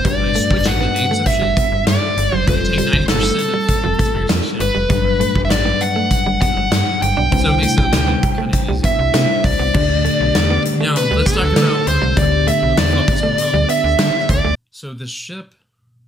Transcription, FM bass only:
X:1
M:4/4
L:1/16
Q:1/4=99
K:G
V:1 name="FM bass" clef=bass
G,,,3 F,,, A,,,2 z3 G,,, z G,,, G,, z G,,, F,,, | =F,,,3 E,,, G,,,2 z3 F,,, z F,,, =F,, z G,,, F,,, | G,,,3 F,,, A,,,2 z3 G,,, z G,,, G,, z G,,, B,,, | C,,3 B,,, D,,2 z3 C,, z C,, C, z C,, C,, |
D,,3 B,,, E,,2 z3 D,, z D,, D, z D,, C,, | D,,3 B,,, E,,2 z3 D,, z D,, D, z D,, D,, |]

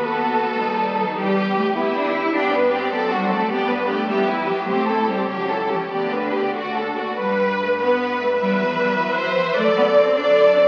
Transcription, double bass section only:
X:1
M:6/8
L:1/8
Q:3/8=102
K:Em
V:1 name="Double bass section" clef=bass
^D,,6 | E,,6 | [K:G] G,,3 F,,3 | G,,3 E,,3 |
C,,3 ^C,,3 | D,,3 D,,3 | G,,6 | E,,6 |
F,,6 |]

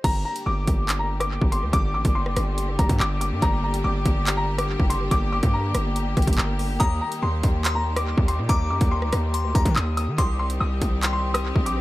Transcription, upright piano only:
X:1
M:4/4
L:1/16
Q:1/4=142
K:Gm
V:1 name="Upright piano"
b2 b2 d'4- d' b2 d'3 c'2 | d'2 d'2 c'6 b2 d'2 d'2 | b2 b2 d'4- d' b2 d'3 c'2 | d'2 d'2 b12 |
b2 b2 c'4- c' b2 d'3 c'2 | d'2 d'2 c'6 b2 e'2 e'2 | c'2 c'2 e'4- e' c'2 e'3 d'2 |]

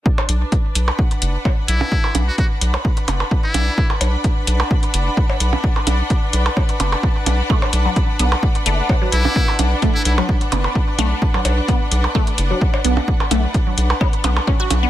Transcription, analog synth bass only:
X:1
M:4/4
L:1/8
Q:"Swing 16ths" 1/4=129
K:Bm
V:1 name="Analog synth bass" clef=bass
z B,,, z B,,, z F,,, z B,,, | z B,,, z B,,, z F,,, z B,,, | z B,,, z B,,, z F,,, z B,,, | z B,,, z B,,, z F,,, z B,,, |
z B,,, z B,,, z F,,, z B,,, | z B,,, z B,,, z F,,, z B,,, | z B,,, z B,,, z F,,, z B,,, | z B,,, z B,,, z B,,, z B,,, |]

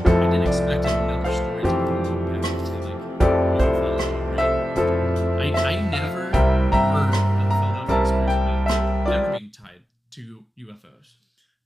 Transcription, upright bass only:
X:1
M:4/4
L:1/8
Q:1/4=77
K:F
V:1 name="Upright bass" clef=bass
F,, C,,3 F,,4 | F,, C,,3 F,,4 | C,, G,,3 C,,4 |]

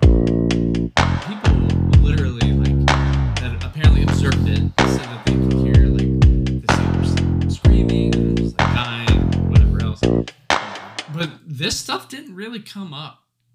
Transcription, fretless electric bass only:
X:1
M:4/4
L:1/8
Q:1/4=63
K:Bblyd
V:1 name="Fretless electric bass" clef=bass
B,,,2 F,,, F,,,2 _D,,2 F,,, | F,,,2 C,, C,,3 F,,,2 | B,,,2 F,,, F,,,2 B,,, z2 |]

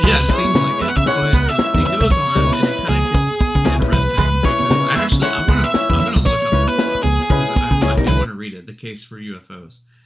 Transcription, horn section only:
X:1
M:4/4
L:1/16
Q:"Swing 16ths" 1/4=116
K:C#m
V:1 name="Horn section"
[G,EB] z [E,CG] z2 [E,CG] [G,EB] z [G,Ec] z [G,EB]2 z4 | z16 | [G,EB] z [E,CG] z2 [E,CG] [G,EB] z [G,Ec] z [G,EB]2 z4 | z16 |]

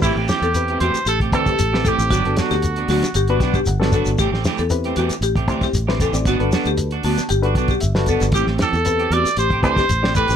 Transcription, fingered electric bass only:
X:1
M:4/4
L:1/16
Q:1/4=116
K:Ador
V:1 name="Fingered electric bass" clef=bass
A,,, A,,, z E,,3 E,, z A,,,2 D,,2 A,,,3 A,,, | G,,, G,,, z D,,3 D,, z G,,,2 B,,,2 G,,,3 G,,, | A,,, A,,, z E,,3 E,, z A,,,2 D,,2 A,,,3 A,,, | G,,, G,,, z D,,3 D,, z G,,,2 B,,,2 G,,,3 G,,, |
A,,, A,,, z E,,3 E,, z A,,,2 D,,2 A,,,3 A,,, |]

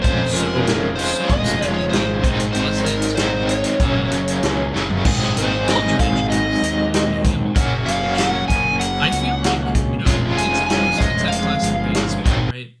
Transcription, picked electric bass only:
X:1
M:4/4
L:1/8
Q:1/4=96
K:Abmix
V:1 name="Picked electric bass" clef=bass
F,,,4 F,,, F,,, A,,, A,,, | A,,,4 G,,, G,,, D,, G,,, | A,,, A,,,2 A,,,2 E,,3 | G,,, G,,,2 G,,,2 D,,3 |
F,,, F,,,2 F,,,2 =G,,,2 A,,, |]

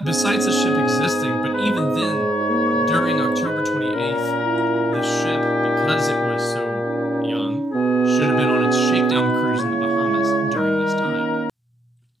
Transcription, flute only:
X:1
M:4/4
L:1/16
Q:1/4=62
K:G#m
V:1 name="Flute"
g6 b d' c'6 b2 | a4 =g8- g2 z2 | g6 b2 c'4 a4 |]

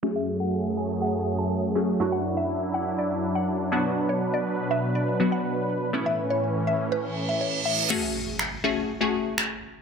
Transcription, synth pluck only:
X:1
M:4/4
L:1/16
Q:1/4=122
K:F#m
V:1 name="Synth pluck"
z e z f2 z g z f z2 a2 z3 | z f z e2 z f z d z2 f z4 | z c z d2 z e z d z2 f2 z3 | z e z c2 z e z B z2 e c z e z |
z16 |]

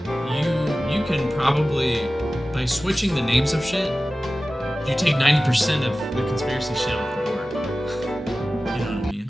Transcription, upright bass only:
X:1
M:4/4
L:1/8
Q:"Swing" 1/4=158
K:G
V:1 name="Upright bass" clef=bass
_B,,,3 z =F,,,4 | _E,,3 _D,, _B,,,4 | =F,,,4 C,,4 | A,,,4 _A,,,4 |
G,,,4 D,,4 | G,,,3 _A,,, G,,,3 z |]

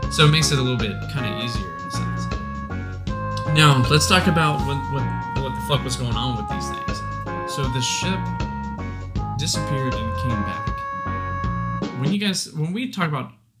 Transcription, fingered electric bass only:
X:1
M:4/4
L:1/16
Q:"Swing 16ths" 1/4=79
K:Gblyd
V:1 name="Fingered electric bass" clef=bass
D,,2 D,, z A,,,3 z3 B,,,2 D,,2 G,,,2 | A,,,2 A,,, z F,,,3 z G,,,2 B,,, z D,,2 C,,2 | D,,2 D,, z A,,,3 z3 B,,,2 D,,2 G,,,2 | A,,,2 A,,, z F,,,3 z3 G,,,2 B,,,2 z2 |]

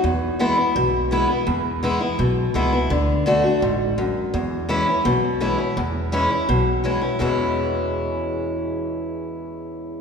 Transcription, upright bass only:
X:1
M:4/4
L:1/8
Q:1/4=168
K:E
V:1 name="Upright bass" clef=bass
E,,4 B,,,4 | E,,4 B,,,2 C,,2 | =D,,4 A,,,4 | E,,4 B,,,4 |
E,,4 B,,,4 | E,,8- | E,,8 |]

